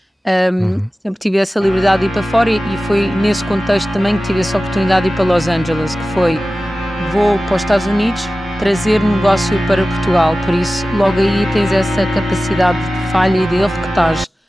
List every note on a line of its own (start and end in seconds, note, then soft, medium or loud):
1.59 3.93 A#1 medium
1.59 3.93 A#2 medium
1.59 3.93 F3 soft
1.59 3.93 A#3 soft
1.59 3.93 C#4 soft
1.59 2.37 A#4 medium
2.39 3.16 C#5 medium
3.19 3.95 D#5 medium
3.97 6.30 A#1 medium
3.97 6.30 A#2 soft
3.97 6.30 F#3 soft
3.97 6.30 A#3 soft
3.97 6.30 C#4 soft
3.97 4.74 C#5 medium
4.76 5.53 C5 medium
5.55 6.32 A#4 medium
6.33 8.67 A1 medium
6.33 8.67 A2 medium
6.33 8.67 F3 soft
6.33 8.67 C4 medium
6.33 8.67 F4 soft
6.33 7.13 C5 loud
7.15 7.91 F5 loud
7.93 8.69 F#5 medium
8.71 11.00 A#1 medium
8.71 11.00 A#2 medium
8.71 11.00 F3 medium
8.71 11.00 C#4 medium
8.71 11.00 F4 medium
8.71 9.46 F5 loud
9.48 10.24 D#5 loud
10.25 11.01 C#5 medium
11.03 13.32 A#1 medium
11.03 13.32 A#2 medium
11.03 13.32 F#3 medium
11.03 13.32 C4 medium
11.03 13.32 D#4 medium
11.03 11.79 C5 loud
11.81 12.56 D#5 loud
12.59 13.34 F#5 loud
13.36 14.24 A1 medium
13.36 14.24 A2 medium
13.36 14.24 F3 medium
13.36 14.24 C4 medium
13.36 14.24 F4 medium
13.36 14.11 C5 loud
14.12 14.24 D#5 loud